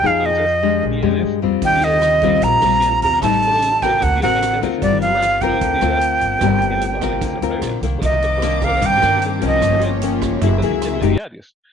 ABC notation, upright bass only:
X:1
M:4/4
L:1/8
Q:1/4=150
K:Gm
V:1 name="Upright bass" clef=bass
F,,4 B,,, F,, G,, F,, | E,,4 B,,, B,,,2 E,, | A,,,4 D,, A,,,2 D,, | G,,,4 D,, D,,2 G,,, |
G,,,4 D,, D,, B,,, C,, | [K:Gphr] C,,4 G,, G,,2 C,, | G,,,4 ^F,,, ^C,,2 F,,, |]